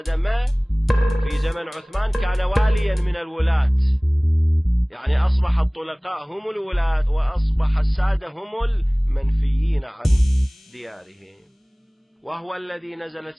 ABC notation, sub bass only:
X:1
M:4/4
L:1/16
Q:1/4=72
K:Fdor
V:1 name="Sub bass" clef=bass
F,,,3 A,,, A,,,2 G,,, z2 F,,, F,,,2 A,,,3 z | C,,3 D,, E,,2 B,,, z C,,2 B,,, z4 z | F,,,3 A,,, A,,,2 G,,, z2 F,,, F,,,2 A,,,3 z | C,,2 z12 z2 |]